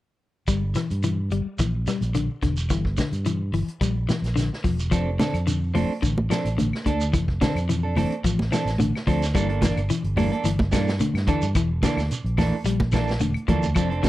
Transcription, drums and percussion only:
0.48 kick, closed hi-hat, shekere
0.75 cross-stick, closed hi-hat, shekere
0.90 closed hi-hat, shekere
1.03 closed hi-hat, shekere
1.31 closed hi-hat, shekere
1.59 kick, closed hi-hat, shekere
1.87 cross-stick, closed hi-hat, shekere
2.02 closed hi-hat, shekere
2.15 closed hi-hat, shekere
2.42 kick, closed hi-hat, shekere
2.57 shekere
2.70 kick, closed hi-hat, shekere
2.85 kick
2.97 kick, snare, closed hi-hat, shekere
3.12 closed hi-hat, shekere
3.25 closed hi-hat, shekere
3.53 open hi-hat, shekere
3.68 closed hi-hat
3.81 kick, closed hi-hat, shekere
4.09 snare, closed hi-hat, shekere
4.24 snare, closed hi-hat, shekere
4.37 snare, closed hi-hat, shekere
4.53 snare
4.64 kick, open hi-hat, shekere
4.79 closed hi-hat, shekere
4.92 kick, closed hi-hat, claves, shekere
5.19 snare, closed hi-hat, high conga, shekere
5.34 closed hi-hat, claves, shekere
5.47 closed hi-hat, shekere
5.75 open hi-hat, high conga, claves, shekere
6.03 kick, closed hi-hat, shekere
6.18 high conga
6.31 snare, closed hi-hat, claves, shekere
6.45 closed hi-hat, shekere
6.58 closed hi-hat, high conga, shekere
6.73 snare, claves
6.86 kick, closed hi-hat, high conga, shekere
7.01 shekere
7.14 kick, closed hi-hat, claves, shekere
7.28 kick
7.41 kick, snare, closed hi-hat, high conga, shekere
7.56 closed hi-hat, claves, shekere
7.69 closed hi-hat, shekere
7.96 open hi-hat, high conga, claves, shekere
8.12 closed hi-hat
8.24 kick, closed hi-hat, shekere
8.39 snare, high conga
8.52 snare, closed hi-hat, claves, shekere
8.67 snare, closed hi-hat, shekere
8.79 closed hi-hat, high conga, shekere
8.95 snare, claves
9.07 kick, open hi-hat, shekere
9.22 snare, closed hi-hat, shekere
9.35 kick, closed hi-hat, claves, shekere
9.49 closed hi-hat
9.62 kick, snare, closed hi-hat, high conga, shekere
9.77 closed hi-hat, claves, shekere
9.90 closed hi-hat, shekere
10.04 closed hi-hat
10.17 open hi-hat, high conga, low conga, claves, shekere
10.33 closed hi-hat
10.45 closed hi-hat, shekere
10.59 kick, high conga
10.72 kick, snare, closed hi-hat, claves, shekere
10.88 snare, shekere
11.00 closed hi-hat, high conga, shekere
11.15 snare, closed hi-hat, claves
11.27 kick, closed hi-hat, low conga, shekere
11.42 shekere
11.55 kick, closed hi-hat, claves, shekere
11.83 kick, snare, closed hi-hat, high conga, shekere
11.97 snare, closed hi-hat, claves, shekere
12.11 closed hi-hat, shekere
12.26 closed hi-hat
12.38 snare, open hi-hat, high conga, low conga, claves, shekere
12.65 closed hi-hat, shekere
12.80 kick, high conga
12.92 kick, snare, closed hi-hat, claves, shekere
13.07 snare, closed hi-hat, shekere
13.20 closed hi-hat, high conga, shekere
13.34 closed hi-hat, claves
13.48 kick, closed hi-hat, high conga, low conga, shekere
13.63 low conga, shekere
13.75 kick, closed hi-hat, claves, shekere
13.91 closed hi-hat
14.03 kick, snare, closed hi-hat, high conga, shekere

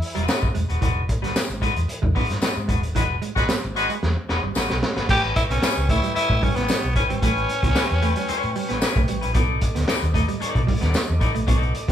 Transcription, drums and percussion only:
0.02 open hi-hat
0.16 closed hi-hat
0.28 snare, tambourine
0.43 kick
0.55 closed hi-hat
0.70 closed hi-hat
0.82 kick, closed hi-hat
1.09 kick, closed hi-hat
1.24 snare, closed hi-hat
1.36 snare, tambourine
1.50 closed hi-hat
1.62 kick, closed hi-hat
1.76 closed hi-hat
1.89 closed hi-hat
2.03 kick
2.16 kick, open hi-hat
2.30 snare, closed hi-hat
2.42 snare, tambourine
2.69 kick, closed hi-hat
2.83 closed hi-hat
2.96 kick, closed hi-hat
3.22 closed hi-hat
3.36 kick, snare, closed hi-hat
3.49 snare, tambourine
3.63 closed hi-hat
3.76 closed hi-hat
3.90 closed hi-hat
4.03 snare
4.29 snare
4.55 snare, tambourine
4.70 snare
4.83 snare
4.97 snare
5.09 kick, crash
5.24 closed hi-hat
5.36 kick, closed hi-hat
5.50 snare, closed hi-hat
5.63 snare, tambourine
5.89 kick, closed hi-hat
6.03 closed hi-hat
6.16 closed hi-hat
6.30 kick
6.42 kick, open hi-hat
6.56 snare, closed hi-hat
6.68 snare, tambourine
6.96 kick, closed hi-hat
7.10 closed hi-hat
7.22 kick, closed hi-hat
7.37 closed hi-hat
7.49 closed hi-hat
7.63 kick, snare, closed hi-hat
7.76 snare, tambourine
7.90 closed hi-hat
8.02 closed hi-hat
8.16 closed hi-hat
8.29 closed hi-hat
8.43 closed hi-hat
8.56 open hi-hat
8.70 snare, closed hi-hat
8.82 snare, tambourine
8.96 kick, closed hi-hat
9.08 closed hi-hat
9.23 closed hi-hat
9.34 kick, closed hi-hat
9.61 kick, closed hi-hat
9.76 snare, closed hi-hat
9.88 snare, tambourine
10.02 closed hi-hat
10.14 kick, closed hi-hat
10.29 closed hi-hat
10.42 closed hi-hat
10.55 kick, closed hi-hat
10.68 kick, open hi-hat
10.82 snare, closed hi-hat
10.94 snare, tambourine
11.21 kick, closed hi-hat
11.35 closed hi-hat
11.48 kick, closed hi-hat
11.62 closed hi-hat
11.75 closed hi-hat
11.89 kick, snare

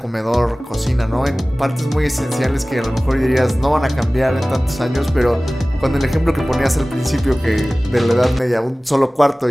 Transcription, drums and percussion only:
0.34 kick, closed hi-hat
0.74 closed hi-hat
0.86 kick, closed hi-hat
1.00 closed hi-hat
1.26 closed hi-hat
1.39 kick, closed hi-hat
1.79 closed hi-hat
1.92 kick, closed hi-hat
2.32 closed hi-hat
2.44 kick, closed hi-hat
2.84 closed hi-hat
2.97 kick, closed hi-hat
3.11 closed hi-hat
3.37 closed hi-hat
3.49 kick, closed hi-hat
3.63 closed hi-hat
3.89 closed hi-hat
4.02 kick, closed hi-hat
4.42 closed hi-hat
4.55 kick, closed hi-hat
4.69 high conga
4.95 closed hi-hat
5.08 kick, closed hi-hat, high conga
5.21 closed hi-hat
5.48 closed hi-hat, high conga
5.61 kick, closed hi-hat
5.86 high conga
6.01 closed hi-hat
6.13 kick, closed hi-hat
6.39 high conga
6.53 closed hi-hat
6.66 kick, closed hi-hat
6.79 high conga
7.06 closed hi-hat
7.18 kick, closed hi-hat, high conga
7.32 closed hi-hat
7.58 closed hi-hat, high conga
7.71 kick, closed hi-hat
7.85 closed hi-hat
7.97 snare, high conga
8.11 closed hi-hat
8.23 kick, snare, closed hi-hat

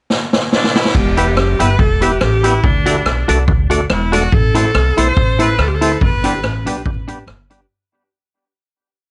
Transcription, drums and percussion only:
0.10 snare
0.33 snare
0.52 snare
0.64 snare
0.75 snare
0.85 snare
0.95 kick, crash
1.17 closed hi-hat
1.37 cross-stick
1.60 closed hi-hat
1.79 kick
2.02 closed hi-hat
2.21 cross-stick
2.44 closed hi-hat
2.64 kick
2.86 closed hi-hat
3.06 cross-stick
3.29 closed hi-hat
3.48 kick
3.71 closed hi-hat
3.90 cross-stick
4.13 closed hi-hat
4.32 kick
4.55 closed hi-hat
4.75 cross-stick
4.98 closed hi-hat
5.17 kick
5.40 closed hi-hat
5.59 cross-stick
5.82 closed hi-hat
6.01 kick
6.24 closed hi-hat
6.44 cross-stick
6.67 closed hi-hat
6.86 kick
7.08 closed hi-hat
7.28 cross-stick
7.50 closed hi-hat

